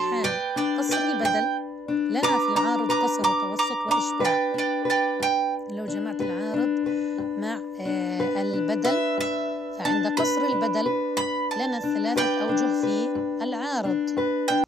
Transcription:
0.00 0.23 F#3 medium
0.00 0.20 F#4 medium
0.00 0.19 A4 medium
0.00 0.22 A5 medium
0.00 0.23 C6 medium
0.23 0.83 G2 medium
0.23 0.89 B4 medium
0.23 0.55 D5 medium
0.23 0.56 G5 medium
0.56 1.88 D4 medium
0.56 0.88 D5 medium
0.56 0.89 G5 medium
0.89 2.22 B4 medium
0.89 1.21 D5 medium
0.89 1.23 G5 medium
1.23 1.82 G2 medium
1.23 1.56 G5 medium
1.88 2.55 D4 medium
2.22 2.82 G2 medium
2.22 2.89 B4 medium
2.22 2.53 A#5 medium
2.22 2.55 D6 loud
2.55 3.88 D4 medium
2.55 2.87 A#5 medium
2.55 2.88 D6 medium
2.89 4.20 B4 medium
2.89 3.20 A#5 medium
2.89 3.22 D6 medium
3.21 3.81 G2 medium
3.21 3.54 A#5 medium
3.21 3.55 D6 medium
3.59 3.88 A#5 medium
3.59 3.89 D6 medium
3.88 4.53 D4 medium
3.88 4.20 A#5 medium
3.88 4.22 D6 medium
4.19 4.80 G2 medium
4.19 4.84 B4 medium
4.25 4.54 D5 medium
4.25 4.55 G5 medium
4.54 5.86 D4 medium
4.58 4.87 D5 medium
4.58 4.88 G5 medium
4.85 6.18 B4 medium
4.90 5.19 D5 medium
4.90 5.21 G5 medium
5.20 5.79 G2 medium
5.20 5.53 G5 loud
5.88 6.52 D4 medium
6.19 6.79 G2 medium
6.19 6.85 B4 medium
6.54 7.84 D4 medium
6.86 8.14 B4 medium
7.18 7.78 G2 medium
7.85 8.52 D4 medium
8.19 8.78 G2 medium
8.19 8.84 B4 medium
8.53 9.85 D4 medium
8.85 10.18 B4 medium
8.85 9.17 E5 medium
9.18 9.77 G2 medium
9.18 9.83 E5 medium
9.85 10.52 D4 medium
9.85 10.16 A5 medium
10.17 10.77 G2 medium
10.17 10.85 B4 medium
10.17 11.13 B5 medium
10.52 11.83 D4 medium
10.86 12.16 B4 medium
11.17 11.76 G2 medium
11.17 11.49 B5 medium
11.51 12.14 A5 medium
11.83 12.49 D4 medium
12.16 12.75 G2 medium
12.16 12.83 B4 medium
12.16 14.11 D5 medium
12.16 14.11 G5 medium
12.49 13.84 D4 medium
12.83 14.17 B4 medium
13.15 13.75 G2 medium
13.85 14.50 D4 medium
14.17 14.64 G2 medium
14.17 14.64 B4 medium
14.48 14.64 D4 medium
14.48 14.64 G5 loud

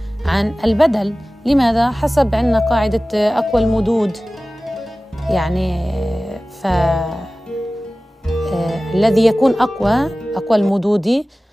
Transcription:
0.00 0.26 G#1 medium
0.00 0.22 G#3 soft
0.00 0.18 A#4 medium
0.19 0.25 A#4 medium
0.24 0.51 D#2 medium
0.24 0.63 G#3 soft
0.24 0.67 G#4 medium
0.65 1.20 D#2 medium
0.65 1.06 G#3 soft
0.69 1.47 D#4 medium
1.07 1.47 G#3 soft
1.49 1.68 B1 medium
1.49 1.89 G#3 soft
1.70 1.89 C#2 medium
1.89 2.97 C#2 medium
1.89 2.72 C#3 medium
2.32 2.72 G#3 soft
2.32 3.21 E4 medium
2.73 3.12 C#3 soft
3.14 3.53 G#3 soft
3.21 3.28 F#4 medium
3.29 3.37 E4 medium
3.38 3.46 D#4 medium
3.47 3.55 E4 medium
3.53 3.80 G#1 medium
3.53 3.92 C#3 soft
3.53 3.96 G#4 loud
3.94 4.32 G#3 medium
3.99 4.07 A4 medium
4.09 4.17 G#4 medium
4.17 4.25 F#4 medium
4.27 4.34 G#4 medium
4.34 4.72 C#3 medium
4.34 4.57 D#4 medium
4.58 4.66 E4 medium
4.67 4.75 D#4 medium
4.72 5.11 G#3 soft
4.72 4.84 C#4 medium
4.86 4.94 D#4 medium
5.13 6.15 C#2 medium
5.13 8.21 C#3 medium
5.18 5.27 E4 medium
5.18 5.21 F#4 medium
5.31 6.73 F#4 medium
5.52 5.90 G#3 medium
5.91 6.29 A#3 medium
6.30 6.68 C#4 medium
6.68 6.94 C#2 medium
6.68 7.06 A#3 medium
6.74 7.08 E4 medium
7.08 7.45 C#4 medium
7.08 7.83 F#4 medium
7.46 7.84 A#3 medium
7.84 8.23 C#4 medium
8.24 9.26 D#2 medium
8.24 9.01 D#3 medium
8.28 8.67 G4 loud
8.62 9.01 A#3 medium
8.68 9.45 A4 loud
9.02 9.41 D#3 medium
9.41 9.79 A#3 medium
9.45 9.84 G4 loud
9.80 10.07 A#1 medium
9.80 10.18 D#3 medium
9.85 10.63 D#4 medium
10.20 10.58 A#3 medium
10.58 10.69 D#3 medium
10.63 10.69 F4 medium

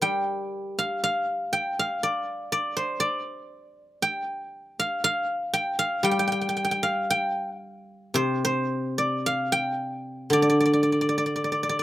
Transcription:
0.00 3.01 G3 medium
0.00 1.11 A#4 medium
0.00 0.57 D5 medium
0.00 1.52 G5 loud
0.79 1.03 F5 medium
1.04 1.79 F5 loud
1.53 3.08 G5 loud
1.79 3.46 F5 medium
2.03 2.52 D5 medium
2.52 3.00 D5 medium
2.77 4.75 C5 medium
3.00 4.85 D5 loud
4.02 5.53 G5 loud
4.79 5.04 F5 medium
5.04 5.78 F5 loud
5.53 6.04 G5 loud
5.79 6.83 F5 loud
6.03 9.22 G3 medium
6.03 6.11 G5 loud
6.11 6.19 G5 medium
6.19 6.27 G5 medium
6.28 6.32 G5 medium
6.32 6.41 G5 medium
6.41 6.48 G5 medium
6.49 6.56 G5 medium
6.57 6.64 G5 medium
6.64 6.71 G5 medium
6.71 7.10 G5 medium
6.83 7.58 F5 loud
7.10 7.58 G5 loud
7.58 8.66 F5 loud
8.14 10.32 C3 medium
8.14 8.44 C5 loud
8.45 10.43 C5 loud
8.98 10.33 D5 medium
9.26 10.93 F5 loud
9.52 11.08 G5 loud
10.30 11.82 D3 medium
10.30 10.42 D5 loud
10.42 10.49 D5 medium
10.50 10.60 D5 medium
10.60 10.65 D5 medium
10.66 10.73 D5 medium
10.73 10.82 D5 medium
10.83 10.92 D5 medium
10.92 11.01 D5 soft
11.01 11.08 D5 medium
11.09 11.17 D5 medium
11.18 11.26 D5 medium
11.26 11.35 D5 soft
11.36 11.44 D5 medium
11.44 11.52 D5 medium
11.52 11.63 D5 medium
11.63 11.69 D5 medium
11.69 11.79 D5 medium
11.79 11.82 D5 medium

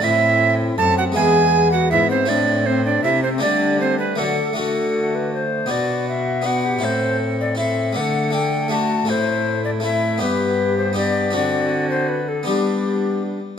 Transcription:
0.00 0.75 A2 medium
0.00 1.11 A3 medium
0.00 1.12 C4 medium
0.00 1.13 E4 medium
0.00 0.78 E4 medium
0.00 0.55 E5 loud
0.05 0.76 C4 medium
0.78 1.12 F#2 medium
0.78 1.16 F#2 medium
0.78 1.18 C4 medium
0.78 0.97 A4 medium
0.78 0.97 A5 loud
0.98 1.04 F#4 medium
0.98 1.04 F#5 loud
1.12 1.88 E2 medium
1.12 2.24 G#3 medium
1.12 2.24 B3 medium
1.12 2.25 E4 medium
1.12 1.71 G#5 loud
1.16 1.93 E2 medium
1.16 1.92 B3 medium
1.16 1.73 G#4 medium
1.72 1.91 F#4 medium
1.72 1.91 F#5 loud
1.91 2.30 G#2 medium
1.91 2.25 G#2 medium
1.91 2.31 B3 medium
1.91 2.10 E4 medium
1.91 2.10 E5 loud
2.10 2.29 C4 medium
2.10 2.30 C5 medium
2.25 3.00 A2 medium
2.25 3.04 A2 medium
2.25 3.37 A3 medium
2.25 3.38 C4 medium
2.25 2.66 D4 medium
2.25 3.38 E4 medium
2.25 2.68 D5 loud
2.29 2.66 C4 medium
2.66 2.85 C4 medium
2.66 3.04 C4 medium
2.66 2.85 C5 medium
2.85 3.06 D4 medium
2.85 3.03 D5 medium
3.04 3.44 C3 medium
3.04 3.39 C3 medium
3.04 3.42 C4 medium
3.04 3.23 E4 medium
3.04 3.22 E5 loud
3.23 3.42 C4 medium
3.23 3.29 C5 medium
3.38 4.15 D3 medium
3.38 4.15 A3 medium
3.38 4.15 D4 medium
3.38 4.16 G4 medium
3.38 3.80 D5 medium
3.43 4.18 D3 medium
3.43 4.21 G3 medium
3.43 3.80 D4 medium
3.80 4.00 C4 medium
3.80 3.98 C5 medium
3.99 4.20 B4 medium
3.99 4.21 B4 medium
4.16 4.38 D3 medium
4.16 4.36 D3 soft
4.16 4.38 F#3 medium
4.16 4.52 A3 soft
4.16 4.54 D4 soft
4.16 4.55 F#4 soft
4.16 4.56 A4 medium
4.20 4.56 A4 medium
4.53 5.66 D3 soft
4.53 5.65 A3 soft
4.53 5.66 D4 soft
4.53 5.66 F#4 soft
4.53 5.44 F#4 medium
4.53 5.17 A4 medium
4.58 5.67 D3 medium
4.58 5.72 A3 medium
5.15 5.33 B4 medium
5.34 5.72 C5 medium
5.66 6.79 B2 soft
5.66 6.41 B3 soft
5.66 6.41 D4 soft
5.66 6.43 F#4 soft
5.70 6.81 B2 medium
5.70 6.46 B3 medium
5.70 6.44 F#4 soft
5.70 6.08 D5 medium
6.08 6.48 E5 medium
6.42 6.80 B3 soft
6.42 6.81 D4 soft
6.42 6.81 F#4 soft
6.42 6.66 F#4 medium
6.46 6.86 B3 medium
6.46 6.86 F#5 medium
6.65 6.85 G4 soft
6.79 7.54 C4 soft
6.79 7.55 E4 soft
6.79 7.56 A4 soft
6.83 7.92 A2 soft
6.83 7.98 A2 medium
6.83 7.59 C4 medium
6.83 7.58 A4 soft
6.83 7.18 C5 medium
7.41 7.57 D5 medium
7.55 7.93 C4 soft
7.55 7.94 E4 soft
7.55 7.95 A4 soft
7.55 7.95 A4 medium
7.55 7.98 E5 medium
7.60 8.00 C4 medium
7.93 9.09 D3 medium
7.93 8.29 A3 soft
7.93 8.31 D4 soft
7.93 8.32 A4 soft
7.93 8.02 B4 medium
7.93 8.33 F#5 medium
7.97 9.05 D3 medium
7.97 8.35 A3 medium
7.97 8.33 A4 medium
8.31 8.67 A3 soft
8.31 8.68 D4 soft
8.31 8.70 A4 soft
8.31 8.71 G5 medium
8.35 8.72 A3 medium
8.35 8.73 A4 medium
8.68 9.04 A3 soft
8.68 9.07 D4 soft
8.68 9.07 F#4 soft
8.68 8.76 G4 medium
8.68 9.11 A5 medium
8.73 9.09 A3 medium
8.73 9.08 F#4 medium
9.05 10.17 A2 medium
9.05 10.23 A2 medium
9.05 9.79 A3 medium
9.05 9.80 C4 soft
9.05 9.81 E4 soft
9.05 9.13 F#4 soft
9.09 9.83 A3 medium
9.09 9.83 E4 medium
9.09 9.64 C5 medium
9.65 9.71 D5 medium
9.80 10.18 A3 soft
9.80 10.19 C4 soft
9.80 10.20 E4 soft
9.80 10.22 E4 medium
9.85 10.24 A3 medium
9.85 10.21 E5 medium
10.18 11.30 G2 medium
10.18 11.36 G2 medium
10.18 10.92 B3 medium
10.18 10.93 D4 medium
10.18 10.94 G4 soft
10.18 10.95 G4 medium
10.22 10.96 B3 medium
10.22 10.77 B4 medium
10.78 10.96 C5 medium
10.93 11.31 B3 soft
10.93 11.31 D4 soft
10.93 11.32 G4 soft
10.93 11.36 G4 medium
10.97 11.37 B3 medium
10.97 11.34 D5 medium
11.31 12.44 D3 medium
11.31 12.49 D3 medium
11.31 12.42 C4 medium
11.31 12.43 D4 soft
11.31 12.44 F#4 medium
11.31 12.19 F#4 medium
11.35 12.20 C4 medium
11.35 11.89 D5 medium
11.90 12.10 C5 medium
12.09 12.30 B4 medium
12.28 12.47 A4 medium
12.43 13.57 B3 soft
12.43 13.58 D4 soft
12.43 13.39 D4 medium
12.43 13.58 G4 soft
12.47 13.39 G3 soft
12.47 13.43 G3 medium
12.47 13.40 B3 medium
12.47 13.23 G4 medium

